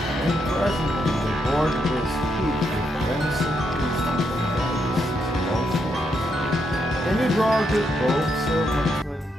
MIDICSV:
0, 0, Header, 1, 6, 480
1, 0, Start_track
1, 0, Key_signature, 4, "major"
1, 0, Tempo, 390117
1, 1787, Time_signature, 4, 2, 24, 8
1, 11098, End_track
2, 0, Start_track
2, 0, Title_t, "Glockenspiel"
2, 0, Program_c, 0, 9
2, 363, Note_on_c, 0, 88, 84
2, 588, Note_off_c, 0, 88, 0
2, 606, Note_on_c, 0, 86, 73
2, 829, Note_off_c, 0, 86, 0
2, 857, Note_on_c, 0, 83, 86
2, 1075, Note_off_c, 0, 83, 0
2, 1082, Note_on_c, 0, 88, 79
2, 1307, Note_off_c, 0, 88, 0
2, 1315, Note_on_c, 0, 86, 72
2, 1544, Note_off_c, 0, 86, 0
2, 1560, Note_on_c, 0, 83, 66
2, 1786, Note_off_c, 0, 83, 0
2, 1801, Note_on_c, 0, 88, 78
2, 2027, Note_off_c, 0, 88, 0
2, 2054, Note_on_c, 0, 86, 68
2, 2274, Note_off_c, 0, 86, 0
2, 2286, Note_on_c, 0, 83, 72
2, 2510, Note_off_c, 0, 83, 0
2, 2527, Note_on_c, 0, 81, 76
2, 2983, Note_off_c, 0, 81, 0
2, 3943, Note_on_c, 0, 90, 83
2, 4179, Note_off_c, 0, 90, 0
2, 4192, Note_on_c, 0, 88, 79
2, 4423, Note_off_c, 0, 88, 0
2, 4435, Note_on_c, 0, 85, 74
2, 4898, Note_off_c, 0, 85, 0
2, 4903, Note_on_c, 0, 88, 93
2, 5139, Note_off_c, 0, 88, 0
2, 5144, Note_on_c, 0, 85, 66
2, 5379, Note_off_c, 0, 85, 0
2, 5395, Note_on_c, 0, 88, 72
2, 5625, Note_off_c, 0, 88, 0
2, 5654, Note_on_c, 0, 83, 81
2, 6573, Note_off_c, 0, 83, 0
2, 6832, Note_on_c, 0, 83, 93
2, 7297, Note_off_c, 0, 83, 0
2, 7317, Note_on_c, 0, 85, 81
2, 7546, Note_off_c, 0, 85, 0
2, 7559, Note_on_c, 0, 88, 72
2, 7784, Note_on_c, 0, 90, 78
2, 7787, Note_off_c, 0, 88, 0
2, 8020, Note_off_c, 0, 90, 0
2, 8027, Note_on_c, 0, 92, 72
2, 8261, Note_off_c, 0, 92, 0
2, 8287, Note_on_c, 0, 92, 92
2, 8744, Note_off_c, 0, 92, 0
2, 9254, Note_on_c, 0, 93, 94
2, 9939, Note_off_c, 0, 93, 0
2, 9954, Note_on_c, 0, 88, 75
2, 10183, Note_off_c, 0, 88, 0
2, 10192, Note_on_c, 0, 93, 77
2, 10421, Note_off_c, 0, 93, 0
2, 10424, Note_on_c, 0, 88, 69
2, 10657, Note_off_c, 0, 88, 0
2, 10677, Note_on_c, 0, 86, 78
2, 10903, Note_off_c, 0, 86, 0
2, 10941, Note_on_c, 0, 86, 83
2, 11098, Note_off_c, 0, 86, 0
2, 11098, End_track
3, 0, Start_track
3, 0, Title_t, "Overdriven electric guitar"
3, 0, Program_c, 1, 29
3, 0, Note_on_c, 1, 40, 78
3, 0, Note_on_c, 1, 47, 76
3, 0, Note_on_c, 1, 52, 76
3, 0, Note_on_c, 1, 56, 82
3, 0, Note_on_c, 1, 59, 79
3, 0, Note_on_c, 1, 64, 86
3, 1519, Note_off_c, 1, 40, 0
3, 1527, Note_off_c, 1, 47, 0
3, 1531, Note_off_c, 1, 52, 0
3, 1535, Note_off_c, 1, 56, 0
3, 1536, Note_off_c, 1, 59, 0
3, 1540, Note_on_c, 1, 50, 78
3, 1544, Note_off_c, 1, 64, 0
3, 1556, Note_on_c, 1, 57, 79
3, 1573, Note_on_c, 1, 62, 85
3, 1580, Note_on_c, 1, 66, 91
3, 3210, Note_off_c, 1, 50, 0
3, 3218, Note_off_c, 1, 57, 0
3, 3226, Note_off_c, 1, 62, 0
3, 3230, Note_off_c, 1, 66, 0
3, 3230, Note_on_c, 1, 50, 67
3, 3241, Note_on_c, 1, 57, 73
3, 3261, Note_on_c, 1, 62, 70
3, 3274, Note_on_c, 1, 66, 74
3, 3455, Note_off_c, 1, 50, 0
3, 3460, Note_off_c, 1, 57, 0
3, 3470, Note_off_c, 1, 62, 0
3, 3477, Note_off_c, 1, 66, 0
3, 3695, Note_on_c, 1, 40, 80
3, 3715, Note_on_c, 1, 47, 84
3, 3719, Note_on_c, 1, 52, 90
3, 3723, Note_on_c, 1, 56, 82
3, 3732, Note_on_c, 1, 59, 89
3, 3745, Note_on_c, 1, 68, 88
3, 5362, Note_off_c, 1, 68, 0
3, 5368, Note_off_c, 1, 40, 0
3, 5375, Note_off_c, 1, 56, 0
3, 5377, Note_on_c, 1, 68, 85
3, 5378, Note_off_c, 1, 47, 0
3, 5380, Note_off_c, 1, 52, 0
3, 5389, Note_off_c, 1, 59, 0
3, 5390, Note_on_c, 1, 56, 70
3, 5394, Note_on_c, 1, 59, 81
3, 5404, Note_on_c, 1, 52, 71
3, 5407, Note_on_c, 1, 47, 61
3, 5425, Note_on_c, 1, 40, 64
3, 5609, Note_off_c, 1, 68, 0
3, 5611, Note_off_c, 1, 47, 0
3, 5615, Note_off_c, 1, 56, 0
3, 5622, Note_off_c, 1, 52, 0
3, 5626, Note_on_c, 1, 47, 79
3, 5633, Note_off_c, 1, 40, 0
3, 5639, Note_on_c, 1, 54, 79
3, 5651, Note_off_c, 1, 59, 0
3, 5651, Note_on_c, 1, 59, 86
3, 5659, Note_on_c, 1, 63, 93
3, 5663, Note_on_c, 1, 66, 81
3, 7278, Note_off_c, 1, 66, 0
3, 7289, Note_off_c, 1, 63, 0
3, 7293, Note_off_c, 1, 47, 0
3, 7293, Note_on_c, 1, 66, 72
3, 7300, Note_off_c, 1, 54, 0
3, 7302, Note_off_c, 1, 59, 0
3, 7303, Note_on_c, 1, 63, 76
3, 7317, Note_on_c, 1, 59, 68
3, 7329, Note_on_c, 1, 54, 63
3, 7345, Note_on_c, 1, 47, 64
3, 7527, Note_off_c, 1, 66, 0
3, 7532, Note_off_c, 1, 63, 0
3, 7539, Note_off_c, 1, 59, 0
3, 7543, Note_off_c, 1, 47, 0
3, 7545, Note_off_c, 1, 54, 0
3, 7552, Note_on_c, 1, 40, 89
3, 7557, Note_on_c, 1, 47, 80
3, 7566, Note_on_c, 1, 52, 89
3, 7577, Note_on_c, 1, 56, 84
3, 7579, Note_on_c, 1, 59, 81
3, 7592, Note_on_c, 1, 68, 87
3, 9215, Note_off_c, 1, 40, 0
3, 9218, Note_off_c, 1, 47, 0
3, 9222, Note_off_c, 1, 52, 0
3, 9228, Note_off_c, 1, 56, 0
3, 9229, Note_off_c, 1, 59, 0
3, 9231, Note_on_c, 1, 50, 87
3, 9235, Note_off_c, 1, 68, 0
3, 9252, Note_on_c, 1, 57, 86
3, 9264, Note_on_c, 1, 62, 92
3, 9272, Note_on_c, 1, 66, 92
3, 10891, Note_off_c, 1, 50, 0
3, 10902, Note_off_c, 1, 57, 0
3, 10908, Note_off_c, 1, 62, 0
3, 10912, Note_off_c, 1, 66, 0
3, 10913, Note_on_c, 1, 50, 75
3, 10934, Note_on_c, 1, 57, 78
3, 10943, Note_on_c, 1, 62, 81
3, 10951, Note_on_c, 1, 66, 81
3, 11098, Note_off_c, 1, 50, 0
3, 11098, Note_off_c, 1, 57, 0
3, 11098, Note_off_c, 1, 62, 0
3, 11098, Note_off_c, 1, 66, 0
3, 11098, End_track
4, 0, Start_track
4, 0, Title_t, "Overdriven electric guitar"
4, 0, Program_c, 2, 29
4, 0, Note_on_c, 2, 40, 66
4, 89, Note_on_c, 2, 56, 62
4, 330, Note_on_c, 2, 68, 65
4, 577, Note_on_c, 2, 59, 58
4, 813, Note_on_c, 2, 52, 65
4, 1039, Note_off_c, 2, 59, 0
4, 1054, Note_on_c, 2, 59, 60
4, 1069, Note_off_c, 2, 40, 0
4, 1274, Note_off_c, 2, 52, 0
4, 1288, Note_on_c, 2, 52, 63
4, 1298, Note_off_c, 2, 56, 0
4, 1538, Note_off_c, 2, 52, 0
4, 1539, Note_off_c, 2, 68, 0
4, 1540, Note_off_c, 2, 59, 0
4, 1548, Note_on_c, 2, 50, 64
4, 1768, Note_off_c, 2, 50, 0
4, 1783, Note_on_c, 2, 50, 64
4, 2028, Note_on_c, 2, 57, 69
4, 2257, Note_on_c, 2, 66, 67
4, 2501, Note_on_c, 2, 62, 61
4, 2730, Note_off_c, 2, 50, 0
4, 2745, Note_on_c, 2, 50, 66
4, 2978, Note_off_c, 2, 62, 0
4, 2993, Note_on_c, 2, 62, 63
4, 3220, Note_off_c, 2, 50, 0
4, 3228, Note_off_c, 2, 57, 0
4, 3235, Note_on_c, 2, 50, 66
4, 3463, Note_off_c, 2, 66, 0
4, 3472, Note_on_c, 2, 57, 64
4, 3710, Note_off_c, 2, 57, 0
4, 3711, Note_off_c, 2, 62, 0
4, 3712, Note_off_c, 2, 50, 0
4, 3715, Note_on_c, 2, 40, 66
4, 3950, Note_on_c, 2, 56, 65
4, 4173, Note_on_c, 2, 68, 71
4, 4425, Note_on_c, 2, 59, 62
4, 4673, Note_on_c, 2, 52, 71
4, 4912, Note_off_c, 2, 40, 0
4, 4914, Note_off_c, 2, 59, 0
4, 4919, Note_on_c, 2, 59, 64
4, 5137, Note_off_c, 2, 52, 0
4, 5150, Note_off_c, 2, 56, 0
4, 5152, Note_on_c, 2, 52, 62
4, 5381, Note_off_c, 2, 68, 0
4, 5401, Note_on_c, 2, 56, 68
4, 5631, Note_off_c, 2, 52, 0
4, 5635, Note_off_c, 2, 56, 0
4, 5639, Note_on_c, 2, 47, 66
4, 5871, Note_off_c, 2, 59, 0
4, 5871, Note_on_c, 2, 59, 68
4, 6106, Note_on_c, 2, 66, 65
4, 6357, Note_on_c, 2, 63, 63
4, 6593, Note_on_c, 2, 54, 67
4, 6800, Note_off_c, 2, 63, 0
4, 6815, Note_on_c, 2, 63, 59
4, 6835, Note_off_c, 2, 47, 0
4, 7048, Note_off_c, 2, 54, 0
4, 7062, Note_on_c, 2, 54, 64
4, 7071, Note_off_c, 2, 59, 0
4, 7306, Note_on_c, 2, 59, 62
4, 7308, Note_off_c, 2, 66, 0
4, 7542, Note_off_c, 2, 63, 0
4, 7544, Note_on_c, 2, 40, 69
4, 7546, Note_off_c, 2, 54, 0
4, 7548, Note_off_c, 2, 59, 0
4, 7777, Note_on_c, 2, 56, 67
4, 8036, Note_on_c, 2, 68, 67
4, 8272, Note_on_c, 2, 59, 66
4, 8517, Note_on_c, 2, 52, 65
4, 8733, Note_off_c, 2, 59, 0
4, 8746, Note_off_c, 2, 40, 0
4, 8748, Note_on_c, 2, 59, 64
4, 8974, Note_off_c, 2, 52, 0
4, 8982, Note_off_c, 2, 56, 0
4, 8988, Note_on_c, 2, 52, 68
4, 9217, Note_off_c, 2, 52, 0
4, 9222, Note_on_c, 2, 50, 67
4, 9228, Note_off_c, 2, 59, 0
4, 9232, Note_off_c, 2, 68, 0
4, 9453, Note_off_c, 2, 50, 0
4, 9468, Note_on_c, 2, 50, 68
4, 9702, Note_on_c, 2, 57, 63
4, 9946, Note_on_c, 2, 66, 73
4, 10188, Note_on_c, 2, 62, 59
4, 10421, Note_off_c, 2, 50, 0
4, 10436, Note_on_c, 2, 50, 70
4, 10660, Note_off_c, 2, 62, 0
4, 10675, Note_on_c, 2, 62, 64
4, 10899, Note_off_c, 2, 50, 0
4, 10902, Note_off_c, 2, 57, 0
4, 10914, Note_on_c, 2, 50, 67
4, 11098, Note_off_c, 2, 50, 0
4, 11098, Note_off_c, 2, 62, 0
4, 11098, Note_off_c, 2, 66, 0
4, 11098, End_track
5, 0, Start_track
5, 0, Title_t, "Picked electric bass"
5, 0, Program_c, 3, 34
5, 102, Note_on_c, 3, 37, 82
5, 288, Note_off_c, 3, 37, 0
5, 337, Note_on_c, 3, 28, 82
5, 524, Note_off_c, 3, 28, 0
5, 579, Note_on_c, 3, 28, 81
5, 766, Note_off_c, 3, 28, 0
5, 816, Note_on_c, 3, 28, 83
5, 1004, Note_off_c, 3, 28, 0
5, 1064, Note_on_c, 3, 28, 79
5, 1249, Note_off_c, 3, 28, 0
5, 1296, Note_on_c, 3, 37, 81
5, 1484, Note_off_c, 3, 37, 0
5, 1532, Note_on_c, 3, 38, 78
5, 1722, Note_off_c, 3, 38, 0
5, 1784, Note_on_c, 3, 38, 86
5, 1969, Note_off_c, 3, 38, 0
5, 2029, Note_on_c, 3, 38, 85
5, 2212, Note_off_c, 3, 38, 0
5, 2245, Note_on_c, 3, 38, 85
5, 2438, Note_off_c, 3, 38, 0
5, 2512, Note_on_c, 3, 38, 76
5, 2694, Note_off_c, 3, 38, 0
5, 2745, Note_on_c, 3, 45, 85
5, 2930, Note_off_c, 3, 45, 0
5, 2982, Note_on_c, 3, 38, 86
5, 3168, Note_off_c, 3, 38, 0
5, 3236, Note_on_c, 3, 38, 78
5, 3417, Note_off_c, 3, 38, 0
5, 3481, Note_on_c, 3, 38, 80
5, 3708, Note_on_c, 3, 28, 91
5, 3726, Note_off_c, 3, 38, 0
5, 3892, Note_off_c, 3, 28, 0
5, 3956, Note_on_c, 3, 37, 82
5, 4137, Note_off_c, 3, 37, 0
5, 4181, Note_on_c, 3, 28, 84
5, 4368, Note_off_c, 3, 28, 0
5, 4429, Note_on_c, 3, 28, 80
5, 4613, Note_off_c, 3, 28, 0
5, 4669, Note_on_c, 3, 28, 89
5, 4853, Note_off_c, 3, 28, 0
5, 4902, Note_on_c, 3, 28, 84
5, 5089, Note_off_c, 3, 28, 0
5, 5152, Note_on_c, 3, 28, 76
5, 5335, Note_off_c, 3, 28, 0
5, 5389, Note_on_c, 3, 34, 85
5, 5573, Note_off_c, 3, 34, 0
5, 5633, Note_on_c, 3, 35, 82
5, 5816, Note_off_c, 3, 35, 0
5, 5864, Note_on_c, 3, 35, 82
5, 6050, Note_off_c, 3, 35, 0
5, 6094, Note_on_c, 3, 35, 83
5, 6284, Note_off_c, 3, 35, 0
5, 6345, Note_on_c, 3, 35, 76
5, 6531, Note_off_c, 3, 35, 0
5, 6578, Note_on_c, 3, 42, 88
5, 6767, Note_off_c, 3, 42, 0
5, 6826, Note_on_c, 3, 35, 80
5, 7012, Note_off_c, 3, 35, 0
5, 7062, Note_on_c, 3, 35, 76
5, 7249, Note_off_c, 3, 35, 0
5, 7294, Note_on_c, 3, 39, 82
5, 7484, Note_off_c, 3, 39, 0
5, 7539, Note_on_c, 3, 28, 85
5, 7727, Note_off_c, 3, 28, 0
5, 7773, Note_on_c, 3, 37, 81
5, 7964, Note_off_c, 3, 37, 0
5, 8021, Note_on_c, 3, 28, 83
5, 8208, Note_off_c, 3, 28, 0
5, 8265, Note_on_c, 3, 28, 73
5, 8450, Note_off_c, 3, 28, 0
5, 8506, Note_on_c, 3, 28, 84
5, 8692, Note_off_c, 3, 28, 0
5, 8741, Note_on_c, 3, 28, 85
5, 8928, Note_off_c, 3, 28, 0
5, 8968, Note_on_c, 3, 28, 82
5, 9160, Note_off_c, 3, 28, 0
5, 9204, Note_on_c, 3, 38, 83
5, 9397, Note_off_c, 3, 38, 0
5, 9461, Note_on_c, 3, 38, 91
5, 9647, Note_off_c, 3, 38, 0
5, 9705, Note_on_c, 3, 38, 88
5, 9890, Note_off_c, 3, 38, 0
5, 9941, Note_on_c, 3, 38, 88
5, 10127, Note_off_c, 3, 38, 0
5, 10184, Note_on_c, 3, 38, 81
5, 10369, Note_off_c, 3, 38, 0
5, 10425, Note_on_c, 3, 45, 88
5, 10609, Note_off_c, 3, 45, 0
5, 10665, Note_on_c, 3, 38, 84
5, 10849, Note_off_c, 3, 38, 0
5, 10893, Note_on_c, 3, 38, 79
5, 11081, Note_off_c, 3, 38, 0
5, 11098, End_track
6, 0, Start_track
6, 0, Title_t, "Drums"
6, 338, Note_on_c, 9, 46, 52
6, 343, Note_on_c, 9, 38, 93
6, 462, Note_off_c, 9, 46, 0
6, 466, Note_off_c, 9, 38, 0
6, 579, Note_on_c, 9, 36, 74
6, 702, Note_off_c, 9, 36, 0
6, 813, Note_on_c, 9, 46, 51
6, 820, Note_on_c, 9, 36, 104
6, 936, Note_off_c, 9, 46, 0
6, 943, Note_off_c, 9, 36, 0
6, 1060, Note_on_c, 9, 36, 74
6, 1183, Note_off_c, 9, 36, 0
6, 1295, Note_on_c, 9, 46, 53
6, 1300, Note_on_c, 9, 38, 107
6, 1418, Note_off_c, 9, 46, 0
6, 1423, Note_off_c, 9, 38, 0
6, 1783, Note_on_c, 9, 46, 50
6, 1786, Note_on_c, 9, 36, 99
6, 1906, Note_off_c, 9, 46, 0
6, 1909, Note_off_c, 9, 36, 0
6, 2025, Note_on_c, 9, 36, 66
6, 2148, Note_off_c, 9, 36, 0
6, 2267, Note_on_c, 9, 46, 46
6, 2272, Note_on_c, 9, 38, 106
6, 2390, Note_off_c, 9, 46, 0
6, 2395, Note_off_c, 9, 38, 0
6, 2507, Note_on_c, 9, 36, 72
6, 2630, Note_off_c, 9, 36, 0
6, 2737, Note_on_c, 9, 46, 48
6, 2745, Note_on_c, 9, 36, 92
6, 2860, Note_off_c, 9, 46, 0
6, 2868, Note_off_c, 9, 36, 0
6, 2983, Note_on_c, 9, 36, 72
6, 3106, Note_off_c, 9, 36, 0
6, 3213, Note_on_c, 9, 46, 51
6, 3218, Note_on_c, 9, 38, 110
6, 3336, Note_off_c, 9, 46, 0
6, 3341, Note_off_c, 9, 38, 0
6, 3698, Note_on_c, 9, 46, 53
6, 3706, Note_on_c, 9, 36, 107
6, 3821, Note_off_c, 9, 46, 0
6, 3829, Note_off_c, 9, 36, 0
6, 4181, Note_on_c, 9, 46, 55
6, 4185, Note_on_c, 9, 38, 95
6, 4304, Note_off_c, 9, 46, 0
6, 4308, Note_off_c, 9, 38, 0
6, 4428, Note_on_c, 9, 36, 76
6, 4551, Note_off_c, 9, 36, 0
6, 4667, Note_on_c, 9, 46, 54
6, 4668, Note_on_c, 9, 36, 100
6, 4790, Note_off_c, 9, 46, 0
6, 4791, Note_off_c, 9, 36, 0
6, 4906, Note_on_c, 9, 36, 79
6, 5029, Note_off_c, 9, 36, 0
6, 5148, Note_on_c, 9, 46, 55
6, 5153, Note_on_c, 9, 38, 105
6, 5271, Note_off_c, 9, 46, 0
6, 5276, Note_off_c, 9, 38, 0
6, 5622, Note_on_c, 9, 46, 56
6, 5626, Note_on_c, 9, 36, 104
6, 5745, Note_off_c, 9, 46, 0
6, 5749, Note_off_c, 9, 36, 0
6, 5866, Note_on_c, 9, 36, 69
6, 5989, Note_off_c, 9, 36, 0
6, 6110, Note_on_c, 9, 46, 49
6, 6115, Note_on_c, 9, 38, 102
6, 6233, Note_off_c, 9, 46, 0
6, 6238, Note_off_c, 9, 38, 0
6, 6344, Note_on_c, 9, 36, 76
6, 6467, Note_off_c, 9, 36, 0
6, 6574, Note_on_c, 9, 46, 51
6, 6581, Note_on_c, 9, 36, 104
6, 6697, Note_off_c, 9, 46, 0
6, 6704, Note_off_c, 9, 36, 0
6, 6820, Note_on_c, 9, 36, 76
6, 6944, Note_off_c, 9, 36, 0
6, 7055, Note_on_c, 9, 46, 51
6, 7060, Note_on_c, 9, 38, 105
6, 7178, Note_off_c, 9, 46, 0
6, 7183, Note_off_c, 9, 38, 0
6, 7541, Note_on_c, 9, 46, 51
6, 7543, Note_on_c, 9, 36, 107
6, 7664, Note_off_c, 9, 46, 0
6, 7666, Note_off_c, 9, 36, 0
6, 8025, Note_on_c, 9, 46, 53
6, 8030, Note_on_c, 9, 38, 101
6, 8148, Note_off_c, 9, 46, 0
6, 8153, Note_off_c, 9, 38, 0
6, 8268, Note_on_c, 9, 36, 75
6, 8391, Note_off_c, 9, 36, 0
6, 8501, Note_on_c, 9, 46, 55
6, 8506, Note_on_c, 9, 36, 106
6, 8624, Note_off_c, 9, 46, 0
6, 8629, Note_off_c, 9, 36, 0
6, 8743, Note_on_c, 9, 36, 78
6, 8866, Note_off_c, 9, 36, 0
6, 8970, Note_on_c, 9, 46, 61
6, 8975, Note_on_c, 9, 38, 109
6, 9093, Note_off_c, 9, 46, 0
6, 9098, Note_off_c, 9, 38, 0
6, 9461, Note_on_c, 9, 46, 59
6, 9465, Note_on_c, 9, 36, 111
6, 9584, Note_off_c, 9, 46, 0
6, 9588, Note_off_c, 9, 36, 0
6, 9706, Note_on_c, 9, 36, 70
6, 9829, Note_off_c, 9, 36, 0
6, 9943, Note_on_c, 9, 46, 50
6, 9948, Note_on_c, 9, 38, 105
6, 10067, Note_off_c, 9, 46, 0
6, 10071, Note_off_c, 9, 38, 0
6, 10184, Note_on_c, 9, 36, 75
6, 10307, Note_off_c, 9, 36, 0
6, 10411, Note_on_c, 9, 46, 49
6, 10423, Note_on_c, 9, 36, 101
6, 10534, Note_off_c, 9, 46, 0
6, 10546, Note_off_c, 9, 36, 0
6, 10662, Note_on_c, 9, 36, 79
6, 10785, Note_off_c, 9, 36, 0
6, 10890, Note_on_c, 9, 46, 54
6, 10895, Note_on_c, 9, 38, 110
6, 11013, Note_off_c, 9, 46, 0
6, 11018, Note_off_c, 9, 38, 0
6, 11098, End_track
0, 0, End_of_file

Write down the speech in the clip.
and presently the board was heaped with venison pasties and delicacies of all sorts. Can you draw a good bow, Sir Huntsman?